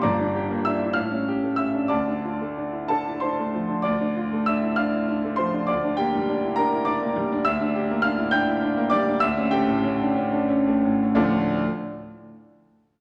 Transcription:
\new Staff \with { instrumentName = "Grand piano" } { \time 6/8 \key d \minor \tempo 4. = 65 << { <d'' bes'' d'''>4 <e'' e'''>8 <f'' f'''>4 <e'' e'''>8 | <d'' a'' d'''>4. <a' a''>8 <c'' c'''>4 | <d'' d'''>4 <e'' e'''>8 <f'' f'''>4 <c'' c'''>8 | <d'' d'''>8 <g' g''>4 <bes' bes''>8 <d'' d'''>4 |
<e'' e'''>4 <f'' f'''>8 <g'' g'''>4 <d'' d'''>8 | <e'' e'''>8 <g' g''>4 r4. | <d, a, f a d' f' d''>8 r2 r8 | } \\ { <g,, g,>16 d'16 g'16 bes16 d'16 e'16 a,16 cis'16 g'16 a16 cis'16 d'16 | d,16 d'16 f'16 a16 d'16 e'16 d'16 e'16 d'16 a16 f16 d'16 | d,16 d'16 f'16 a16 d'16 e'16 d'16 e'16 d'16 a16 f16 d'16 | d,16 d'16 bes16 g16 d'16 e'16 d'16 e'16 d'16 bes16 g16 d'16 |
d,16 d'16 g'16 bes16 d'16 e'16 d'16 e'16 d'16 bes16 g16 d'16 | d,16 cis'16 a16 a,16 cis'16 d'16 cis'16 d'16 cis'16 a16 a,16 cis'16 | r2. | } >> }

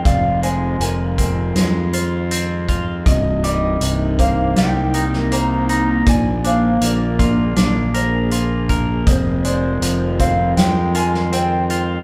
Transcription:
<<
  \new Staff \with { instrumentName = "Electric slide guitar" } { \time 4/4 \key f \dorian \tempo 4 = 80 f''8 aes''8 aes''2 r4 | ees''8 ees''4 f''8 g''4 bes''8 bes''8 | aes''8 f''8 d''2 r4 | c''8 c''4 f''8 g''8 aes''8 g''4 | }
  \new Staff \with { instrumentName = "Felt piano" } { \time 4/4 \key f \dorian d''8 c''8 bes'8 bes'4 c''4 r8 | ees''8 d'''4 c''4 bes'8 c''4 | d''8 c''8 bes'8 bes'4 c''4 r8 | ees''8 d''4 c''4 bes'8 c''4 | }
  \new Staff \with { instrumentName = "Clean electric guitar" } { \time 4/4 \key f \dorian <f, aes c' f'>8 aes8 f8 c'8 aes8 f'8 c'8 f'8 | c,8 g8 c8 bes8 g8 ees'8 bes8 ees'8 | bes,8 d'8 bes8 f'8 d'8 bes'8 f'8 bes'8 | f,8 aes8 f8 c'8 aes8 f'8 c'8 f'8 | }
  \new Staff \with { instrumentName = "Ambient pad" } { \clef bass \time 4/4 \key f \dorian << { <ees f'>1 | <c ees'>1 | <d aes'>1 | <ees f'>1 | } \\ { aes1 | bes1~ | bes1 | aes1 | } >> }
  \new Staff \with { instrumentName = "Fingered electric bass" } { \clef bass \time 4/4 \key f \dorian f,,4 f,,4 f,2 | c,,4 c,,4 c,2 | bes,,4 bes,,4 bes,,2 | f,,4 f,,4 f,2 | }
  \new DrumStaff \with { instrumentName = "Drums" } \drummode { \time 4/4 <hh bd>8 hh8 hh8 <hh bd>8 <hh sn>8 hh8 hh8 <hh bd>8 | <hh bd>8 hh8 hh8 <hh bd>8 <hh sn>8 hh16 sn16 hh8 hh8 | <hh bd>8 hh8 hh8 <hh bd>8 <hh sn>8 hh8 hh8 <hh bd>8 | <hh bd>8 hh8 hh8 <hh bd>8 <hh sn>8 hh16 sn16 hh8 hh8 | }
>>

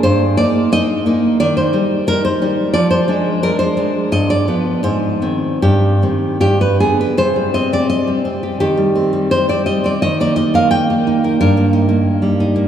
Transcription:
\new Staff \with { instrumentName = "Nylon-string guitar" } { \time 2/4 \key ees \major \tempo 4 = 87 << { c''8 d''8 ees''4 | \key c \minor d''16 c''8. bes'16 c''8. | d''16 c''8. bes'16 c''8. | ees''16 d''8. c''4 |
g'4 g'16 b'16 aes'16 b'16 | c''8 ees''16 d''16 ees''4 | g'4 c''16 d''16 ees''16 d''16 | ees''16 d''16 ees''16 f''16 g''4 |
bes'4 r4 | } \\ { g,8 <bes ees'>8 <bes ees'>8 <bes ees'>8 | ees8 <g ees'>8 <g ees'>8 <g ees'>8 | f8 <aes d'>8 <aes d'>8 <aes d'>8 | g,8 <f b>8 aes,8 <ees c'>8 |
g,8 <ees c'>8 g,8 <d b>8 | c16 g16 c'16 g'8 g16 c'16 g'16 | ees16 g16 c'16 g8 c'16 g16 c'16 | ees16 bes16 ees'16 bes'8 bes16 ees'16 bes'16 |
g,16 bes16 ees'16 bes8 g16 ees'16 bes16 | } >> }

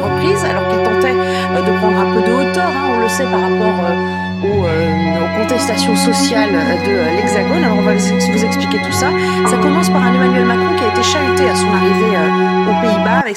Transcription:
<<
  \new Staff \with { instrumentName = "Violin section" } { \time 4/4 \key fis \minor \tempo 4 = 55 << { d''''2.~ d''''8 r8 | bis'''1~ | bis'''2~ bis'''8 r4. | } \\ { cis''2.~ cis''8 r8 | b'''1~ | b'''2.~ b'''8 r8 | } >> }
  \new Staff \with { instrumentName = "Felt piano" } { \time 4/4 \key fis \minor r1 | r2 r8 gis''4.~ | gis''8 <a' cis'''>2. r8 | }
  \new Staff \with { instrumentName = "Violin section" } { \time 4/4 \key fis \minor a''1 | gis''1 | gis''1 | }
  \new Staff \with { instrumentName = "Viola section" } { \time 4/4 \key fis \minor fis'2.~ fis'8 r8 | r8 e'8 cis'4 b4. cis'8 | fis'2.~ fis'8 e'8 | }
  \new Staff \with { instrumentName = "Cello section" } { \clef bass \time 4/4 \key fis \minor fis,1 | fis,1 | fis,1 | }
  \new Staff \with { instrumentName = "Double bass section" } { \clef bass \time 4/4 \key fis \minor fis,,4 r2. | fis,,4 r2. | fis,,4 r2. | }
>>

